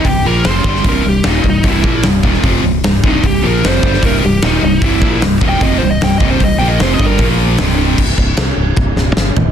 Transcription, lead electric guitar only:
\new Staff \with { instrumentName = "Lead electric guitar" } { \time 4/4 \key bes \lydian \tempo 4 = 151 g'8 bes'8 c''4 bes'8 g'8 ees'8 ees'8 | e'4 r2 r8 ees'8 | g'8 bes'8 c''4 bes'8 g'8 ees'8 ees'8 | e'4 \tuplet 3/2 { r4 g''8 ees''8 c''8 ees''8 g''8 ees''8 c''8 } |
\tuplet 3/2 { ees''8 g''8 ees''8 c''8 ees''8 bes'8 } r2 | r1 | }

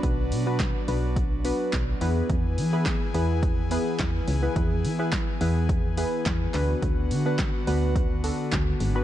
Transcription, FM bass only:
\new Staff \with { instrumentName = "FM bass" } { \clef bass \time 4/4 \key b \dorian \tempo 4 = 106 b,,8 b,4 b,,4. b,,8 e,8 | e,8 e4 e,4. e,8 cis,8 | e,8 e4 e,4. e,8 d,8 | d,8 d4 d,4. d,8 gis,,8 | }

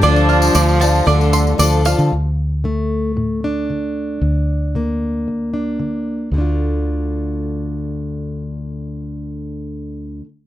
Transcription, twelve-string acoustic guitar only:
\new Staff \with { instrumentName = "Twelve-string acoustic guitar" } { \time 4/4 \key d \minor \tempo 4 = 114 <d a d' f' a'>4 <a d' f' a'>8 <d' f' a'>8 <a d' f' a'>4 <a d' f' a'>8 <d' f' a'>8 | r1 | r1 | r1 |
r1 | }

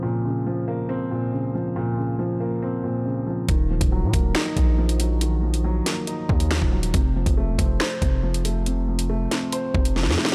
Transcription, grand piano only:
\new Staff \with { instrumentName = "Grand piano" } { \clef bass \time 4/4 \key bes \minor \tempo 4 = 139 <bes, des f c'>8 des8 f8 bes8 c'8 bes,8 des8 f8 | bes,8 des8 f8 bes8 c'8 bes,8 des8 f8 | ees8 f8 ges8 bes8 ees'8 ees8 f8 ges8 | ees8 f8 ges8 bes8 ees'8 ees8 f8 ges8 |
c8 f8 a8 c'8 c''8 c8 f8 a8 | c8 f8 a8 c'8 c''8 c8 f8 a8 | }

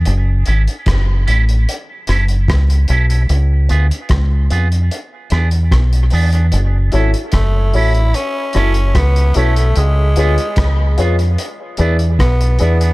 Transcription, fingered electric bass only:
\new Staff \with { instrumentName = "Fingered electric bass" } { \clef bass \time 4/4 \key fis \minor \tempo 4 = 74 fis,,8 gis,,16 r16 fis,,8 a,,8 r8 fis,,8 cis,8 b,,8 | cis,8 d,16 r16 cis,8 eis,8 r8 e,8 b,,8 e,8 | fis,,8 gis,,16 r16 fis,,8 a,,8 r8 fis,,8 cis,8 b,,8 | cis,8 d,16 r16 cis,8 eis,8 r8 e,8 b,,8 e,8 | }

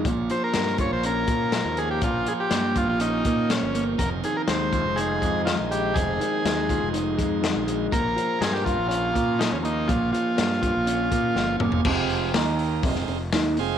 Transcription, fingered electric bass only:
\new Staff \with { instrumentName = "Fingered electric bass" } { \clef bass \time 4/4 \key bes \dorian \tempo 4 = 122 bes,,8 r8 g,8. bes,,8. bes,8. ees,8. | bes,,8 r8 g,8. bes,,8. bes,8. g,,8. | f,,8 r8 ees,8. f,,8. f,8. bes,,8. | f,,8 r8 ees,8. f,,8. f,8. bes,,8. |
bes,,8 r8 g,8. bes,,8. bes,8. ees,8. | bes,,8 r8 g,8. bes,,8. bes,8 g,,8 f,,8 | f,,4 ees,4 f,,16 f,,16 f,,8 ees,8 f,,8 | }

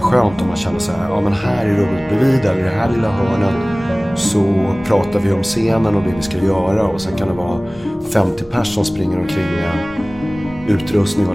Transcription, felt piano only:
\new Staff \with { instrumentName = "Felt piano" } { \time 4/4 \key dis \phrygian \tempo 4 = 85 b,,8 ais8 gis'8 ais'8 b,,8 ais8 gis'8 ais'8 | cis,8 b,8 gis'8 cis''8 gis,8 b8 gis'8 b'8 | dis,8 ais8 dis'8 ais'8 ais,8 ais8 dis'8 ais'8 | \key gis \minor \tuplet 3/2 { gis,8 dis8 dis'8 dis8 gis8 dis'8 gis,8 dis8 dis'8 dis8 gis8 dis'8 } | }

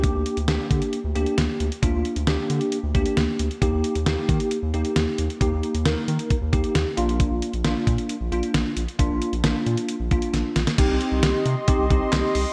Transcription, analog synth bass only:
\new Staff \with { instrumentName = "Analog synth bass" } { \clef bass \time 4/4 \key ees \major \tempo 4 = 134 d,16 d,16 r16 d,16 d,16 r16 d16 r8 d,16 d,16 r16 d,16 r16 d,16 r16 | d,16 d,16 r16 d,16 d,16 r16 d16 r8 d,16 d,16 r16 d,16 r16 d,16 r16 | ees,16 ees,16 r16 ees,16 ees,16 r16 ees16 r8 ees,16 ees,16 r16 ees,16 r16 ees,16 r16 | ees,16 ees,16 r16 ees,16 ees,16 r16 ees16 r8 ees,16 ees,16 r16 ees,16 r16 bes,,8~ |
bes,,16 bes,,16 r16 bes,,16 bes,,16 r16 bes,16 r8 bes,,16 bes,,16 r16 bes,,16 r16 bes,,16 r16 | bes,,16 bes,,16 r16 bes,,16 bes,,16 r16 bes,16 r8 bes,,16 bes,,16 r16 bes,,16 r16 bes,,16 r16 | c,16 c,16 r16 c,16 c,16 r16 c16 r8 c,16 c,16 r16 c,16 r16 c,16 r16 | }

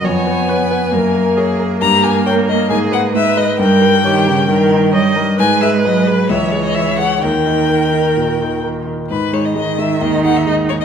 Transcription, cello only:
\new Staff \with { instrumentName = "Cello" } { \clef bass \time 4/4 \key ges \major \tempo 4 = 133 ces'2 bes2~ | \key gis \minor bes2. gis4 | g4 dis8 cis8 dis4 g8 g8 | gis4 fis4 e2 |
dis2.~ dis8 r8 | dis1 | }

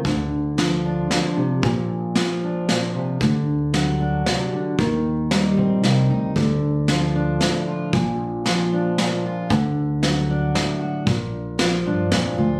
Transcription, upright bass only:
\new Staff \with { instrumentName = "Upright bass" } { \clef bass \time 3/4 \key d \phrygian \tempo 4 = 114 d,2 r4 | bes,,2 r4 | d,2 r4 | ees,4. bes,,8 c,8 d,8 |
d,2 r4 | bes,,2 r4 | d,2 r4 | bes,,4. g,8 f,8 d,8 | }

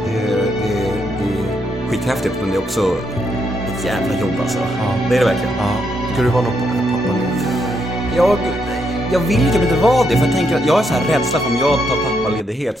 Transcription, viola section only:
\new Staff \with { instrumentName = "Viola section" } { \time 4/4 \key b \minor \tempo 4 = 78 << { d'1~ | d'4 cis'2. | d'1 | cis'8 a8 cis'8 a8 cis'8 a8 cis'8 a8 | } \\ { a1 | g1 | b1 | fis8 a8 fis8 a8 fis8 a8 fis8 a8 | } >> }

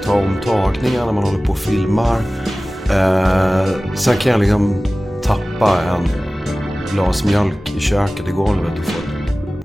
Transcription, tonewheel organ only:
\new Staff \with { instrumentName = "Tonewheel organ" } { \time 4/4 \key d \mixolydian \tempo 4 = 75 <c' e' fis' a'>4 r4. <c' e' f' fis' a'>4 r8 | <b d' fis' a'>4. r4 <b d' fis' a'>4 <c' e' fis' aes' a'>8~ | <c' e' fis' aes' a'>4 r4. <c' e' fis' a'>4 r8 | }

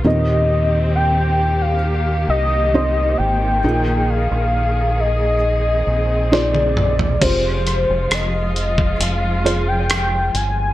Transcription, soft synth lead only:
\new Staff \with { instrumentName = "Soft synth lead" } { \time 4/4 \key f \dorian \tempo 4 = 67 ees''4 g''8. f''8. ees''4 g''8~ | g''8 f''4 ees''4. d''4 | c''4 ees''4 f''8. g''8. aes''8 | }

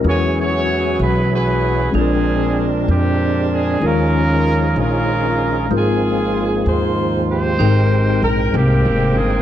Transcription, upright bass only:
\new Staff \with { instrumentName = "Upright bass" } { \clef bass \time 6/8 \key aes \major \tempo 4. = 64 e,4. b,,4. | bes,,4. f,4. | ees,4. bes,,4. | aes,,4. ees,4. |
aes,,4 bes,,8 c,8 f,,8 g,,8 | }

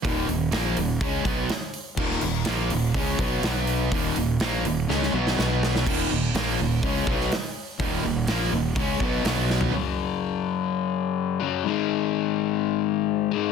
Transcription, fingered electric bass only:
\new Staff \with { instrumentName = "Fingered electric bass" } { \clef bass \time 4/4 \key ees \minor \tempo 4 = 124 ees,,8 ees,,8 bes,,8 ees,,8 des,8 ces,8 r4 | ees,,8 ees,,8 bes,,8 ees,,8 des,8 ces,8 b,,4 | ees,,8 ees,,8 bes,,8 ees,,8 des,8 ces,8 b,,4 | ees,,8 ees,,8 bes,,8 ees,,8 des,8 ces,8 r4 |
ees,,8 ees,,8 bes,,8 ees,,8 des,8 ces,8 b,,4 | r1 | r1 | }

